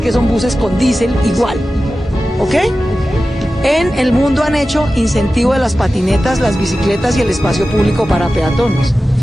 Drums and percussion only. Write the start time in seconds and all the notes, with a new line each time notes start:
0.14 taiko
1.14 taiko
2.13 taiko
3.13 taiko
4.12 taiko
5.11 taiko mid
5.44 taiko high
5.77 taiko low
6.10 taiko
7.10 taiko
7.43 taiko mid
8.10 taiko